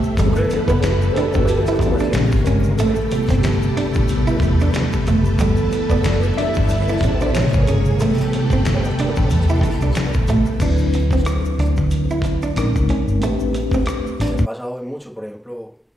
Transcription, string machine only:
Already playing: A3 G4 A4 E5
0.17 G3 E4 A4 B4
2.12 C#3 G#3 A#3
2.78 A3 G4 A4 B4
5.39 G3 E4 A4
7.34 A#3 G#4 C#5
7.99 A3 G4 A4 B4

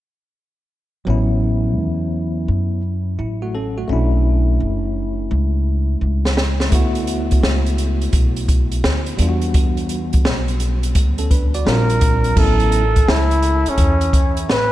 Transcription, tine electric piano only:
1.05 F#3 B3 C#4
1.10 E4
3.19 E4
3.42 A3 F#4
3.55 C#4 A4
3.78 A3 F#4
3.88 A3 C#4 D4
3.93 E4
6.70 A3 B3 E4
6.75 F#4
9.17 G3 B3 D4
9.22 F4
9.29 F#4
11.19 C#4 A4
11.31 D4 B4
11.55 F#4 D5
11.65 G3 C4 D4 F4
12.36 F#3 B3 C#4 E4

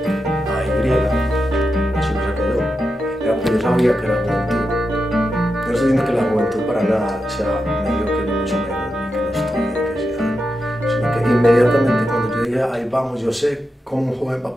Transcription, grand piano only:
Already playing: D4
0.25 A#4
0.46 G4
0.67 D4
1.09 G4
1.30 D#4
1.51 D4
1.93 A#4
2.15 G4
2.36 D4
2.79 G4
2.99 D#4
3.21 D4
3.63 A#4
4.05 D4
4.47 A4
4.69 F4
4.89 D4
5.32 A#4
5.74 D4
6.17 A4
6.37 F4
6.58 D4
7.01 A#4
7.43 D4
7.85 G4
8.07 D#4
8.28 D4
8.70 A#4
9.12 D4
9.54 G4
9.75 D#4
9.96 D4
10.38 A#4
10.80 D4
11.23 A4
11.44 F4
11.65 D4
12.07 A#4

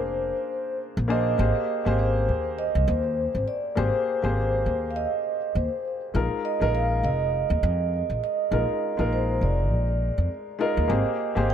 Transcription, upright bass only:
Already playing: F1
0.97 A#1
1.39 G#1
1.86 G#1
2.29 D#2
2.75 C2
2.88 D#2
3.35 G#1
3.77 G#1
4.24 G#1
4.66 D#2
5.55 D#2
6.15 A#1
6.61 A#1
7.03 F1
7.50 D#2
7.63 F2
8.10 A#1
8.52 A#1
8.99 A#1
9.41 F1
9.71 A#1
10.18 F2
10.77 D#2
10.90 G#1
11.37 G#1

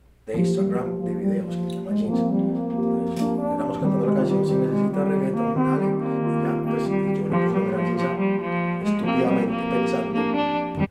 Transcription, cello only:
0.36 F3
0.58 G3
0.80 F3
1.01 F3
1.23 G3
1.45 F3
1.88 G#3
2.10 A#3
2.32 G3
2.53 A#3
3.19 A#3
3.40 D4
3.84 G3
4.06 G#3
4.28 G3
4.49 G3
4.71 G#3
4.93 G3
5.36 A#3
5.58 C4
5.79 G3
6.01 A#3
6.66 A#3
6.88 G3
7.32 F3
7.53 G3
7.75 F3
7.97 F3
8.19 G3
8.40 F3
8.84 G#3
9.06 A#3
9.27 G3
9.49 A#3
10.14 A#3
10.36 D4
10.79 G3

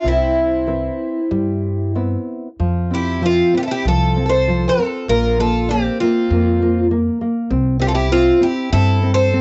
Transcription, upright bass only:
0.05 C2
1.31 G2
2.60 F2
3.85 C2
5.08 A#1
6.30 F2
7.51 C2
8.73 G2

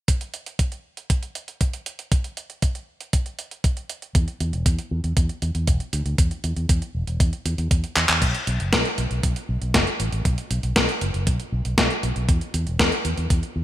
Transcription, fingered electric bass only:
4.15 E2
4.41 E2
4.53 E1
4.66 E2
4.91 E2
5.04 E2
5.17 E2
5.42 E2
5.55 E2
5.68 E1
5.93 D2
6.06 D2
6.18 E2
6.44 E2
6.57 E2
6.69 E2
6.95 E1
7.07 E1
7.20 E2
7.46 E2
7.58 E2
7.71 E2
7.96 E2
8.09 E2
8.22 B1
8.47 B1
8.60 F#1
8.73 B1
8.98 B1
9.11 B1
9.23 B1
9.49 B1
9.62 B1
9.74 F#1
10.00 A1
10.13 A1
10.25 B1
10.51 B1
10.63 B1
10.76 B1
11.02 F#1
11.14 F#1
11.27 B1
11.52 B1
11.65 B1
11.78 B1
12.03 B1
12.16 B1
12.29 E2
12.54 E2
12.67 E1
12.79 E2
13.05 E2
13.18 E2
13.30 E2
13.56 E2

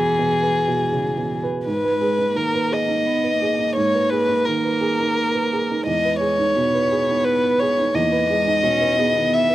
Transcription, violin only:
Already playing: G#4
1.66 B4
2.37 A#4
2.73 D#5
3.76 C#5
4.10 B4
4.45 A#4
5.86 D#5
6.21 C#5
7.24 B4
7.59 C#5
7.95 D#5
9.34 E5

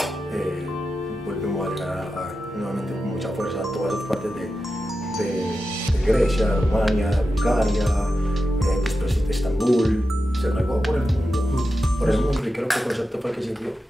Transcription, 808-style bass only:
5.88 F1
6.63 F1
7.00 F2
7.13 F1
7.37 F1
7.87 F1
8.61 F1
8.98 A1
9.11 F1
9.85 C2
10.60 C2
11.09 E2
11.34 C2
11.59 A#1
11.84 G1

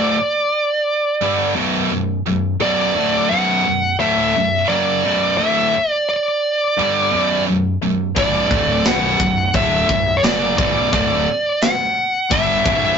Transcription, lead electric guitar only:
Already playing: D5
2.62 D5
3.29 F#5
4.00 E5
4.68 D5
5.37 E5
5.91 D5
6.09 D5
8.18 D5
8.86 F#5
9.56 E5
10.17 C#5
10.25 D5
10.58 D5
10.94 D5
11.62 F#5
12.32 E5

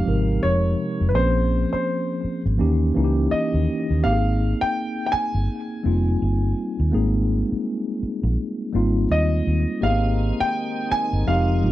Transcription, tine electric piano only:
Already playing: F3 G#3 C4 D#4 G4
0.05 C3 F3 G#3 D#4 A#4
1.13 F3 A#3 C4 C#4 G#4
2.58 E3 A#3 C#4 D#4 G4
2.94 E3 A#3 C#4 D#4 E4
3.04 G4
4.03 A#3 C4 D#4 G4
4.13 G#4
5.83 G3 A#3 C4 D#4 F4
6.91 G#3 A#3 C4 D#4 G#4
8.73 G3 A#3 C4 D#4 F4
9.81 A#3 B3 D#4 G4 G#4
9.89 C4
11.26 F3 G#3 C4 D#4 G4
11.62 C3 F3 G#3 D#4 F4

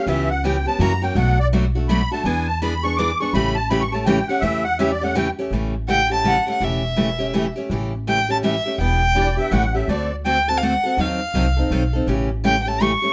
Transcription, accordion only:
0.08 E5
0.30 F#5
0.45 G5
0.67 A5
0.82 A#5
1.03 G5
1.17 F#5
1.39 D5
1.89 B5
2.12 A5
2.25 G#5
2.47 A5
2.61 B5
2.83 C#6
2.97 D6
3.20 C#6
3.34 B5
3.55 A5
3.70 B5
3.80 C#6
3.92 A5
4.05 G5
4.28 F#5
4.40 E5
4.64 F#5
4.79 E5
4.91 D5
5.04 F#5
5.17 G5
9.16 D5
9.38 E5
9.51 F#5
9.74 E5
9.89 D5

